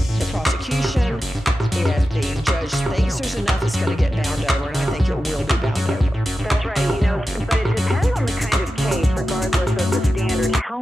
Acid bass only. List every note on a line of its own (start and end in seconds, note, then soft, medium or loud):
0.09 0.19 A2 medium
0.21 0.32 F#2 medium
0.34 0.38 G2 medium
0.46 0.50 F#2 medium
0.59 0.63 F#2 medium
0.71 0.86 C#3 loud
0.84 0.91 E2 medium
0.96 1.11 F#3 loud
1.10 1.16 A2 loud
1.22 1.33 F#1 medium
1.35 1.39 G2 medium
1.47 1.51 F#2 medium
1.60 1.67 A2 loud
1.72 1.83 F#3 medium
1.85 1.92 F#2 medium
1.97 2.05 F#2 loud
2.11 2.20 A2 medium
2.22 2.33 F#2 medium
2.36 2.40 G2 medium
2.48 2.52 F#2 medium
2.61 2.65 F#2 medium
2.73 2.88 C#3 loud
2.86 2.93 E2 medium
2.98 3.13 F#3 loud
3.11 3.18 A2 medium
3.23 3.34 F#1 medium
3.37 3.41 G2 medium
3.48 3.53 F#2 medium
3.62 3.68 A2 loud
3.74 3.85 F#3 medium
3.87 3.94 F#2 medium
3.99 4.06 F#2 loud
4.12 4.22 A2 medium
4.24 4.35 F#2 medium
4.37 4.41 G2 medium
4.49 4.54 F#2 medium
4.63 4.67 F#2 medium
4.74 4.89 C#3 loud
4.88 4.94 E2 medium
5.00 5.15 F#3 loud
5.13 5.20 A2 loud
5.25 5.36 F#1 medium
5.38 5.42 G2 medium
5.50 5.55 F#2 medium
5.63 5.70 A2 loud
5.75 5.86 F#3 medium
5.89 5.95 F#2 medium
6.01 6.08 F#2 loud
6.14 6.24 A2 medium
6.26 6.37 F#2 medium
6.39 6.43 G2 medium
6.51 6.55 F#2 medium
6.64 6.68 F#2 medium
6.76 6.91 C#3 loud
6.90 6.96 E2 medium
7.01 7.16 F#3 loud
7.15 7.21 A2 loud
7.27 7.38 F#1 medium
7.40 7.44 G2 medium
7.52 7.56 F#2 medium
7.65 7.72 A2 loud
7.77 7.88 F#3 medium
7.90 7.97 F#2 medium
8.02 8.10 F#2 loud
8.16 8.25 A2 medium
8.28 8.39 F#2 medium
8.41 8.45 G2 medium
8.53 8.57 F#2 medium
8.66 8.70 F#2 medium
8.78 8.93 C#3 loud
8.91 8.98 E2 medium
9.03 9.18 F#3 loud
9.17 9.23 A2 loud
9.28 9.39 F#1 medium
9.42 9.46 G2 medium
9.53 9.58 F#2 medium
9.67 9.73 A2 loud
9.79 9.90 F#3 medium
9.92 9.99 F#2 medium
10.04 10.11 F#2 loud
10.17 10.27 A2 medium
10.29 10.40 F#2 medium
10.42 10.46 G2 medium
10.54 10.59 F#2 medium